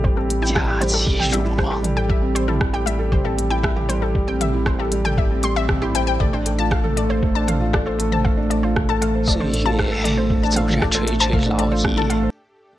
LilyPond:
<<
  \new Staff \with { instrumentName = "Synth arpeggio sound" } { \time 4/4 \key a \minor \tempo 4 = 117 c''16 a'16 r16 g''16 e''16 r16 c''16 a'16 r16 g''16 e''16 r16 c''16 a'16 r16 g''16 | e''16 r16 c''16 a'16 r16 g''16 e''16 r16 c''16 a'16 r16 g''16 e''16 r16 c''16 a'16 | r16 g''16 e''16 r16 c''16 a'16 r16 g''16 e''16 r16 c'''16 e''16 r16 g'16 g''16 g''16 | d''16 c''16 r16 a''16 f''16 r16 d''16 c''16 r16 a''16 f''16 r16 d''16 c''16 r16 a''16 |
f''16 r16 d''16 c''16 r16 a''16 f''16 r16 d''16 c''16 r16 a''16 f''16 r16 d''16 c''16 | r16 a''16 f''16 r16 d''16 c''16 r16 a''16 f''16 r16 d''16 c''16 r16 a''16 f''16 r16 | }
  \new Staff \with { instrumentName = "Felt piano" } { \time 4/4 \key a \minor g16 c'16 g16 e'16 g16 g'16 g16 a'16 g16 c'16 g16 e'16 g16 g'16 g16 a'16 | g16 c'16 g16 e'16 g16 g'16 g16 a'16 g16 c'16 g16 e'16 g16 g'16 g16 a'16 | g16 c'16 g16 e'16 g16 g'16 g16 a'16 g16 c'16 g16 c'16 c'16 e'16 c''16 c''16 | a16 d'16 a16 f'16 a16 a'16 a16 c''16 a16 d'16 a16 f'16 a16 a'16 a16 c''16 |
a16 d'16 a16 f'16 a16 a'16 a16 c''16 a16 d'16 a16 f'16 a16 a'16 a16 c''16 | a16 d'16 a16 f'16 a16 a'16 a16 c''16 a16 d'16 a16 f'16 r16 a'16 a16 c''16 | }
  \new Staff \with { instrumentName = "Sub bass" } { \clef bass \time 4/4 \key a \minor a,,1~ | a,,1~ | a,,1 | a,,1~ |
a,,1~ | a,,1 | }
  \new DrumStaff \with { instrumentName = "Drums" } \drummode { \time 4/4 bd8 hh8 <bd ss toml>8 hh8 bd16 toml16 hh8 <bd ss>8 <hh toml>8 | bd8 hh16 toml16 <bd ss>8 hh8 <bd toml>8 hh8 <bd ss>16 toml16 hh8 | bd8 <hh toml>8 <bd ss>8 hh16 toml16 bd8 hh8 <bd ss toml>8 hh8 | <bd toml>8 hh8 <bd ss>16 toml16 hh8 bd8 <hh toml>8 <bd ss>8 hh16 toml16 |
bd8 hh8 <bd ss toml>8 hh8 bd16 toml16 hh8 <bd ss>8 <hh toml>8 | bd8 hh16 toml16 <bd ss>8 hh8 <bd toml>8 hh8 <bd ss>16 toml16 hh8 | }
>>